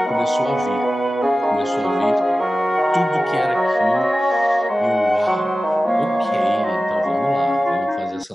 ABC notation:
X:1
M:3/4
L:1/16
Q:1/4=154
K:F#
V:1 name="Flute"
f12 | e12 | f12 | [K:Db] e12 |
g12 | f4 f4 e4 | f8- f2 z2 |]
V:2 name="Cor anglais"
B12 | G12 | A12 | [K:Db] d12 |
c12 | d4 d4 c4 | d8- d2 z2 |]
V:3 name="Clarinet"
B,12 | C12 | F12- | [K:Db] ^F12 |
A,12 | B,4 A,4 A,4 | D4 D2 F2 E2 D2 |]
V:4 name="Bassoon" clef=bass
D,4 C,4 B,,4 | C,2 D,2 E,2 F,2 G,2 E,2 | F,4 D,4 C,2 E,2 | [K:Db] G,2 B,2 C2 D2 B,3 B, |
A,6 G,4 E,2 | F,3 E, F,3 A, G,3 E, | D,8 z4 |]